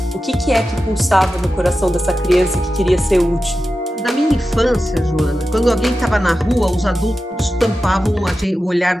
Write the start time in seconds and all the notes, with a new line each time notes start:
Already playing: D4 F4 A#4 F5
0.11 closed hi-hat
0.33 A#1, kick, closed hi-hat
0.55 A#2, cross-stick, snare, clap, closed hi-hat
0.67 A#1
0.78 A#1, kick, closed hi-hat
1.00 F2, kick, closed hi-hat
1.11 cross-stick
1.22 A#1, kick, snare, clap, closed hi-hat
1.28 closed hi-hat
1.33 closed hi-hat
1.39 closed hi-hat
1.44 G#1 D#4 G#4 B4 G#5, kick, closed hi-hat
1.66 G#1, kick, open hi-hat
1.88 closed hi-hat
1.94 closed hi-hat
2.00 closed hi-hat
2.05 closed hi-hat
2.10 closed hi-hat
2.17 closed hi-hat
2.25 closed hi-hat
2.32 snare, clap, closed hi-hat
2.39 closed hi-hat
2.47 closed hi-hat
2.54 G#1, kick, closed hi-hat
2.76 closed hi-hat
2.88 G#1, kick, cross-stick
2.98 D#1, kick, closed hi-hat
3.04 closed hi-hat
3.10 closed hi-hat
3.15 closed hi-hat
3.20 F#4 A#4 F5, closed hi-hat
3.42 open hi-hat
3.64 closed hi-hat
3.86 closed hi-hat
3.98 closed hi-hat
4.08 snare, clap, closed hi-hat
4.30 D#1, kick, closed hi-hat
4.53 D#1, kick, closed hi-hat
4.64 cross-stick
4.75 D#1, kick, closed hi-hat
4.86 closed hi-hat
4.97 B1 D#4 B4 F#5, kick, closed hi-hat
5.19 B1, kick, open hi-hat
5.41 closed hi-hat
5.47 closed hi-hat
5.52 closed hi-hat
5.58 closed hi-hat
5.63 closed hi-hat
5.70 closed hi-hat
5.77 closed hi-hat
5.85 snare, clap, closed hi-hat
5.92 closed hi-hat
6.00 closed hi-hat
6.07 B1, kick, closed hi-hat
6.29 D#2, closed hi-hat
6.41 B1, kick, cross-stick
6.51 kick, closed hi-hat
6.57 closed hi-hat
6.63 closed hi-hat
6.68 closed hi-hat
6.73 A#1 D4 F4 A#4 F5, closed hi-hat
6.95 open hi-hat
7.17 closed hi-hat
7.39 A#1, kick, closed hi-hat
7.61 A#2, cross-stick, snare, clap, closed hi-hat
7.73 A#1
7.83 A#1, kick, closed hi-hat
8.05 F2, kick, closed hi-hat
8.17 cross-stick
8.28 A#1, kick, snare, clap, closed hi-hat
8.33 closed hi-hat
8.39 closed hi-hat